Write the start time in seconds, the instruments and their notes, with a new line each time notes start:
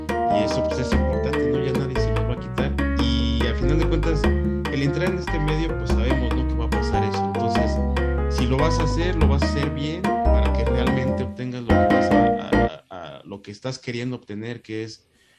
Already playing: upright bass D#2
0.09 grand piano A#3 A#4, trombone F4, vibraphone F5, high bongo, high conga, high timbale, low timbale, claves
0.30 upright bass D#2, grand piano G3 G4, trombone D#4, vibraphone D#5, high bongo
0.50 high bongo, high conga, high timbale
0.70 grand piano A#3 A#4, trombone D4, vibraphone D5, high bongo, high conga, high timbale
0.91 upright bass D2, grand piano G3 G4, trombone C4, vibraphone C5, high bongo, low bongo, high conga, high timbale, low timbale, claves
1.11 trombone A3, vibraphone A4, high conga
1.33 grand piano D3 D4, high bongo, high conga, high timbale, claves
1.54 grand piano F#3 F#4, high bongo, high conga
1.75 high bongo, high conga, high timbale, low timbale
1.95 upright bass A1, grand piano A3 A4, high conga, high timbale, claves
2.16 high bongo, high conga, high timbale
2.37 upright bass B1, grand piano F#3 F#4, high bongo, high conga
2.58 upright bass C#2, high bongo, low bongo, high conga, high timbale, low timbale
2.78 grand piano C#4 C#5, high bongo, high conga, high timbale, claves
2.99 grand piano C#3 C#4, high bongo, high conga, high timbale
3.20 high bongo, high conga
3.40 grand piano G#3 G#4, high bongo, high conga, high timbale, low timbale, claves
3.61 upright bass G#1, grand piano F3 F4, high bongo
3.82 high bongo, high conga, high timbale
4.03 grand piano G#3 G#4, high bongo, high conga, high timbale
4.24 upright bass D2, grand piano F3 F4, high bongo, low bongo, high conga, high timbale, low timbale, claves
4.45 high conga
4.65 grand piano D3 D4, high bongo, high conga, high timbale, claves
4.86 grand piano F3 F4, high bongo, high conga
5.07 high bongo, high conga, high timbale, low timbale
5.27 upright bass G1, grand piano G3 G4, high conga, high timbale, claves
5.48 high bongo, high conga, high timbale
5.69 upright bass B1, grand piano F3 F4, high bongo, high conga
5.89 upright bass C2, low bongo, high conga, high timbale, low timbale
6.10 grand piano D#4 D#5, low bongo, high conga, high timbale, claves
6.31 grand piano D#3 D#4, high bongo, high conga, high timbale
6.52 high bongo, high conga
6.72 grand piano A#3 A#4, trombone G#4, vibraphone G#5, high bongo, high conga, high timbale, low timbale, claves
6.93 upright bass G2, grand piano G3 G4, trombone G4, vibraphone G5, high bongo
7.14 high bongo, high conga, high timbale
7.34 grand piano A#3 A#4, trombone F4, vibraphone F5, high bongo, high conga, high timbale
7.55 upright bass C#2, grand piano G3 G4, trombone D#4, vibraphone D#5, high bongo, low bongo, high conga, high timbale, low timbale, claves
7.76 trombone B3, vibraphone B4, high conga
7.97 grand piano F3 F4, high bongo, high timbale, claves
8.18 grand piano G#3 G#4, high bongo, high conga
8.38 high bongo, high conga, high timbale, low timbale
8.59 upright bass G#1, grand piano B3 B4, high conga, high timbale, claves
8.80 high bongo, high conga, high timbale
9.00 grand piano G#3 G#4, high bongo, high conga
9.21 upright bass D#2, high bongo, low bongo, high conga, high timbale, low timbale
9.42 grand piano D#4 D#5, high bongo, high conga, high timbale, claves
9.62 grand piano D#3 D#4, high bongo, high conga, high timbale
9.83 high bongo, high conga
10.04 grand piano A#3 A#4, trombone F4, vibraphone F5, high bongo, high conga, high timbale, low timbale, claves
10.25 upright bass C2, grand piano G3 G4, trombone D#4, vibraphone D#5, high bongo
10.45 trombone D4, vibraphone D5, high bongo, high conga, high timbale
10.66 grand piano A#3 A#4, trombone C4, vibraphone C5, high bongo, high conga, high timbale
10.87 upright bass F2, grand piano G3 G4, high bongo, low bongo, high conga, high timbale, low timbale, claves
11.07 trombone D4, vibraphone D5, high conga
11.69 upright bass F2, trombone C4, grand piano C4 D#4 F4, vibraphone C5 D#5 F5, high bongo, high conga, high timbale, claves
11.90 upright bass F2, trombone C4, grand piano C4 D#4 F4, vibraphone C5 D#5 F5, high bongo, high conga, high timbale, claves
12.11 upright bass A#1, grand piano A#3 D4 F4, trombone D4, vibraphone A#4 D5 F5, high bongo, high conga, high timbale, claves
12.52 upright bass A#1, grand piano A#3 D4 F4, trombone D4, vibraphone A#4 D5 F5, high bongo, high conga, high timbale, claves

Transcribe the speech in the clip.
y eso pues es importante, ¿no? Ya nadie se los va a quitar y al final de cuentas, el entrar en este medio, pues sabemos, ¿no? Que va a pasar eso. Entonces, si lo vas a hacer, lo vas a hacer bien para que realmente obtengas lo que vas a, lo que estás queriendo obtener, que es